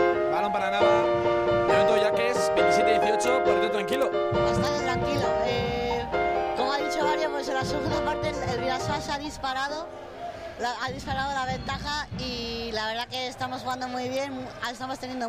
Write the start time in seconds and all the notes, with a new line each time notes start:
0.13 F4 G#4 D#5
0.36 F5 G#5
0.58 D5 F5
0.80 F4 A#4 D5
1.02 F4 A#4 D5
1.24 F4 A#4 D5
1.46 F4 A#4 D5
1.68 G4 A#4 D#5
1.90 G4 A#4 D#5
2.13 G4 A#4 D5
2.35 G4 A#4 D#5
2.57 D#4 F4 G#4 C5 F5
2.79 D#4 F4 G#4 C5 F5
3.01 D#4 F4 G#4 C5 G#5
3.23 D#4 F4 G#4 C5 F5
3.45 F4 G#4 C5
3.68 G#4 C5
3.89 F4 G#4 C5
4.12 F4 G#4 D5
4.34 F4 A#4 D5
4.56 F4 A#4 D5
4.78 F4 A#4 F5
5.00 F4 A#4 D5
5.22 G4 A#4 D#5
5.45 G4 A#4 C5
5.69 D#5 G5
5.90 G5 A#5
6.12 D#4 F4 G#4 C5 F5
6.34 D#4 F4 G#4 C5 G5
6.57 D#4 F4 G#4 C5 G#5
6.78 D#4 F4 G#4 C5 F5
7.01 F4 G#4 C5
7.22 F4 G#4 A#4
7.45 F4 G#4 C5
7.67 F4 G#4 C5
7.90 F4 A#4 D5
8.12 F4 A#4 D5
8.34 F4 A#4 C5
8.57 F4 A#4 F5
8.79 G4 A#4 D#5
9.24 G5 A#5
9.46 C6 D#6
9.68 C4 D#4 F4 G#4 D#5
9.90 C4 D#4 F4 G#4 D5
10.12 C4 D#4 F4 G#4 D#5
10.35 C4 D#4 F4 G#4 D#5
10.57 C4 F4 G#4
10.79 C4 F4 G#4
11.02 D#5 G5
11.25 D5 F5
11.46 D4 F4 A#4
11.67 D4 F4 A#4
11.90 A#4 D5
12.13 G4 A#4
12.34 D#4 G4 A#4
12.57 D#4 G4 A#4
12.79 C4 F4 A4
13.01 C4 F4 A4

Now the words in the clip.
Balón para Nava. De momento ya que es 27-18, partido tranquilo. Bastante tranquilo. Eh, como ha dicho Mario, pues en la segunda parte el, el se ha disparado la, ha disparado la ventaja y la verdad que estamos jugando muy bien, estamos teniendo